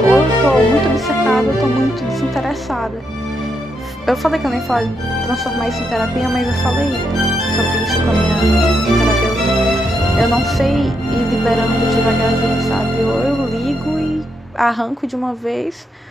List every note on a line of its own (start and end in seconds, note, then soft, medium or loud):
0.00 0.52 C2 medium
0.00 0.28 G4 loud
0.00 0.53 D5 medium
0.04 0.52 C3 medium
0.04 1.00 E5 loud
0.29 0.53 A#4 loud
0.53 1.02 F1 medium
0.53 1.02 F2 medium
0.53 0.77 A4 loud
0.53 1.02 C5 medium
0.78 1.02 G4 loud
1.02 1.48 D2 medium
1.02 1.26 F4 medium
1.02 1.48 D5 medium
1.02 1.50 F5 loud
1.26 1.51 A4 medium
1.51 2.01 A#1 medium
1.51 2.02 A#2 medium
1.51 1.88 G4 medium
1.51 2.00 D5 medium
1.51 2.01 D5 medium
1.89 2.02 F4 medium
2.00 2.81 C2 medium
2.00 2.81 C3 medium
2.00 2.51 E4 medium
2.00 2.83 C5 medium
2.00 2.76 E5 medium
3.02 3.72 D2 medium
3.02 3.72 D4 medium
3.02 3.72 D5 medium
3.02 3.73 D6 medium
3.76 4.01 C2 soft
3.76 4.01 C2 medium
3.76 4.01 C4 soft
3.76 4.01 C5 medium
3.76 4.01 C6 medium
3.99 4.48 D2 medium
3.99 4.49 D2 medium
3.99 4.49 D4 medium
3.99 4.50 D5 medium
3.99 4.50 D6 medium
4.49 4.74 F1 medium
4.49 4.74 F2 medium
4.49 4.74 F4 medium
4.49 4.75 F5 medium
4.49 4.75 F6 medium
4.73 4.98 A1 medium
4.73 4.98 A2 medium
4.73 4.99 A4 medium
4.73 4.83 A5 medium
4.73 4.83 A6 medium
4.98 5.41 E1 medium
4.98 5.41 E2 medium
4.98 5.10 A#3 soft
4.98 5.10 A#4 soft
4.98 5.70 G5 medium
4.98 5.70 G6 medium
5.10 5.23 C4 soft
5.10 5.23 C5 soft
5.22 5.35 A#3 soft
5.22 5.35 A#4 soft
5.35 5.47 C4 soft
5.35 5.47 C5 medium
5.46 5.90 E1 medium
5.46 5.89 E2 medium
5.46 5.58 A#3 medium
5.46 5.58 A#4 soft
5.58 5.71 C4 medium
5.58 5.71 C5 soft
5.70 5.83 A#3 medium
5.70 5.83 A#4 medium
5.70 5.96 E5 medium
5.70 5.96 E6 medium
5.83 5.96 C4 medium
5.83 5.95 C5 medium
5.94 6.38 F1 medium
5.94 6.38 F2 medium
5.94 6.07 A3 medium
5.94 6.06 A4 medium
5.94 6.20 F5 medium
5.94 6.03 F6 medium
6.07 6.20 C4 medium
6.07 6.20 C5 medium
6.19 6.32 A3 medium
6.19 6.32 A4 medium
6.19 6.45 G5 medium
6.19 6.44 G6 medium
6.32 6.44 C4 medium
6.32 6.44 C5 medium
6.44 6.87 F1 medium
6.44 6.87 F2 medium
6.44 6.55 A3 medium
6.44 6.55 A4 medium
6.44 6.93 A5 medium
6.44 6.92 A6 medium
6.56 6.68 C4 medium
6.56 6.68 C5 medium
6.68 6.81 A3 medium
6.68 6.80 A4 medium
6.80 6.93 C4 medium
6.80 6.93 C5 medium
6.92 7.35 F1 medium
6.92 7.35 F2 medium
6.92 7.04 F4 medium
6.92 7.04 A#4 medium
6.92 7.01 F5 loud
6.92 7.01 F6 medium
7.04 7.17 D4 medium
7.04 7.17 D5 medium
7.16 7.29 F4 medium
7.16 7.29 A#4 medium
7.16 7.41 G5 medium
7.16 7.40 G6 loud
7.28 7.41 D4 medium
7.28 7.41 D5 medium
7.40 7.84 F1 medium
7.40 7.84 F2 medium
7.40 7.52 A3 medium
7.40 7.52 C5 medium
7.40 7.89 A5 loud
7.40 7.89 A6 loud
7.52 7.65 C4 medium
7.52 7.65 A4 medium
7.64 7.77 A3 medium
7.64 7.77 C5 medium
7.76 7.89 C4 medium
7.76 7.89 A4 medium
7.88 8.32 E1 loud
7.88 8.32 E2 medium
7.88 8.00 E4 medium
7.88 8.00 C5 medium
7.88 7.98 G5 loud
7.88 7.97 G6 loud
8.00 8.13 C4 medium
8.00 8.13 E5 medium
8.13 8.25 E4 medium
8.13 8.25 C5 medium
8.13 8.22 E5 loud
8.13 8.37 E6 loud
8.25 8.38 C4 medium
8.25 8.38 E5 medium
8.37 8.81 D2 medium
8.37 8.81 D2 loud
8.37 8.48 F4 medium
8.37 8.49 A4 medium
8.37 8.62 F5 loud
8.37 8.63 F6 loud
8.49 8.62 D4 medium
8.49 8.60 F4 medium
8.61 8.73 F4 medium
8.61 8.74 A4 medium
8.61 8.70 E5 loud
8.61 8.87 E6 loud
8.74 8.87 D4 medium
8.74 8.85 F4 medium
8.86 9.31 A#1 loud
8.86 9.31 A#2 medium
8.86 8.97 F4 medium
8.86 8.98 G4 medium
8.86 9.36 D5 loud
8.86 9.36 D6 loud
8.98 9.11 D4 medium
8.98 9.10 F4 medium
9.11 9.22 F4 medium
9.11 9.24 G4 medium
9.23 9.36 D4 medium
9.23 9.36 F4 medium
9.36 9.83 C2 medium
9.36 9.83 C3 medium
9.36 9.48 A#3 medium
9.36 9.48 A#4 medium
9.36 9.89 E5 loud
9.36 9.90 E6 loud
9.49 9.63 C4 medium
9.49 9.63 C5 medium
9.62 9.76 A#3 medium
9.62 9.76 A#4 medium
9.75 9.89 C4 medium
9.75 9.89 C5 medium
9.89 10.38 F1 medium
9.89 10.38 F2 medium
9.89 10.02 A3 medium
9.89 10.02 A4 medium
9.89 10.72 F5 loud
9.89 10.73 F6 medium
10.02 10.17 C4 medium
10.02 10.17 C5 medium
10.16 10.30 A3 medium
10.16 10.30 A4 medium
10.30 10.44 C4 medium
10.30 10.44 C5 medium
10.43 10.94 F1 medium
10.43 10.94 F2 medium
10.43 10.51 D4 medium
10.72 10.98 C4 medium
10.99 14.01 F1 loud
10.99 14.00 F2 medium
10.99 14.00 C4 medium
10.99 14.00 A4 medium
10.99 14.00 F5 medium
10.99 14.01 F6 medium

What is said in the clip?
Ou eu tô muito obcecada, ou eu tô muito desinteressada. Eu falei que eu nem de transformar isso em terapia, mas eu falei sobre isso com a minha, minha terapeuta. Eu não sei ir liberando devagarzinho, sabe? Ou eu ligo e arranco de uma vez,